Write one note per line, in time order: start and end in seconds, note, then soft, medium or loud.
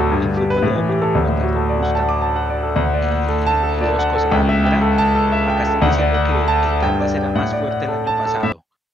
0.00 0.13 D2 medium
0.00 0.12 A2 medium
0.00 0.12 F#4 medium
0.00 0.11 A4 medium
0.11 0.60 G2 medium
0.25 0.44 D3 medium
0.37 0.57 G4 medium
0.50 0.62 B4 medium
0.62 1.13 A2 medium
0.75 0.96 E3 medium
0.89 1.10 G4 soft
1.02 1.15 A4 medium
1.15 2.72 D2 medium
1.29 1.50 A2 soft
1.43 1.64 F#4 soft
1.56 1.77 A4 soft
1.69 1.90 D5 medium
1.83 2.04 F#5 medium
1.95 2.17 A5 medium
2.09 2.30 D6 medium
2.22 2.44 A5 medium
2.36 2.57 F#5 soft
2.50 2.71 D5 soft
2.63 2.76 A4 soft
2.76 4.28 D2 medium
2.76 3.04 F#5 medium
2.93 3.22 D5 medium
3.11 3.39 F#5 medium
3.28 3.57 A4 medium
3.47 3.74 A5 medium
3.63 3.91 A4 medium
3.81 4.08 D5 medium
3.99 4.25 F#5 medium
4.15 4.32 A4 medium
4.31 5.78 C#2 medium
4.31 4.58 G5 medium
4.49 4.75 E5 medium
4.65 4.92 G5 medium
4.81 5.08 A4 medium
4.98 5.25 A5 medium
5.15 5.42 A4 medium
5.32 5.59 E5 medium
5.50 5.76 G5 medium
5.67 5.82 A4 medium
5.82 6.78 D2 medium
5.82 6.08 F#5 medium
5.98 6.24 D5 medium
6.14 6.41 F#5 medium
6.31 6.58 A4 medium
6.48 6.75 A5 medium
6.65 6.82 A4 medium
6.82 7.33 G2 medium
6.82 7.10 G5 medium
7.00 7.28 D5 medium
7.17 7.34 G5 medium
7.35 8.40 A2 medium
7.35 7.64 F#5 medium
7.53 7.81 D5 soft
7.71 7.99 F#5 soft
7.88 8.17 A4 medium
8.07 8.36 A5 medium
8.26 8.43 A4 medium
8.43 8.52 A2 medium
8.43 8.52 E5 medium